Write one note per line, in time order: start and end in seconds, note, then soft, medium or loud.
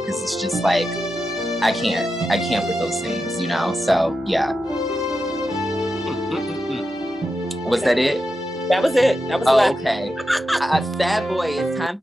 0.00 0.56 C3 soft
0.00 0.12 A3 soft
0.00 0.32 F4 soft
0.00 0.57 G4 soft
0.00 0.54 C5 medium
0.12 0.46 A3 soft
0.32 0.54 F4 soft
0.53 2.18 A#1 soft
0.53 1.78 D5 medium
0.74 1.09 F4 soft
0.96 1.17 G4 soft
1.16 1.51 F4 soft
1.37 1.72 A#3 soft
1.59 1.93 A#4 soft
1.80 2.14 A#3 soft
1.80 2.22 E5 medium
2.00 2.34 F4 soft
2.21 2.55 F2 soft
2.21 3.06 F5 medium
2.40 2.75 F4 soft
2.62 2.84 G4 soft
2.83 3.17 F4 soft
3.02 3.37 A#3 soft
3.06 3.88 D5 medium
3.24 3.58 A#4 soft
3.44 3.78 A#3 soft
3.66 3.87 F4 soft
3.88 5.49 C2 soft
4.07 4.40 E4 soft
4.27 4.48 F4 soft
4.47 4.81 E4 soft
4.68 5.02 D4 soft
4.68 5.48 C5 medium
4.89 5.23 G4 soft
5.10 5.44 D4 soft
5.30 5.64 E4 soft
5.51 5.85 G2 soft
5.51 6.37 A4 medium
5.73 6.07 E4 soft
5.94 6.15 F4 soft
6.14 6.49 E4 soft
6.36 6.70 D4 soft
6.36 7.24 G4 soft
6.56 6.92 G4 soft
6.78 7.14 D4 soft
7.00 7.23 E4 soft
7.22 8.94 F2 soft
7.22 10.30 A4 medium
7.44 7.80 F4 soft
7.66 7.89 G4 soft
7.88 8.24 F4 soft
8.10 8.46 C4 soft
8.31 8.68 A4 soft
8.54 8.90 C4 soft
8.77 9.12 F4 soft
8.99 9.34 C3 soft
9.21 9.56 F4 soft
9.42 9.64 G4 soft
9.63 9.99 F4 soft
9.86 10.21 C4 soft
10.07 10.43 A4 soft
10.29 10.64 C4 soft
10.51 10.73 F4 soft
10.73 11.86 F2 soft
10.73 11.60 F4 soft
10.73 10.82 G4 soft
11.15 11.84 C4 soft
11.15 11.25 G4 soft
11.58 11.86 C3 soft
11.58 11.66 G4 soft
11.58 11.86 G4 soft
11.58 11.86 C5 medium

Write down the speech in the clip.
because it's just like I can't, I can't with those things, you know. So yeah, Mm, mm, mm, mm. was Okay. that it? That was it. That was Oh, last. okay. uh, sad boy, it's time